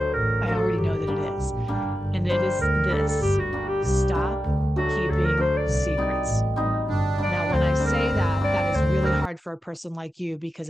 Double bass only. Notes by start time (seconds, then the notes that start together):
0.16 A1
0.77 G1
1.38 C2
1.54 A#1
1.68 A1
1.83 G1
1.98 G1
2.59 D2
3.21 G1
3.83 C2
4.44 D2
5.06 D2
5.67 C2
6.27 A1
6.89 G1
7.50 D2
8.12 G1
8.73 D2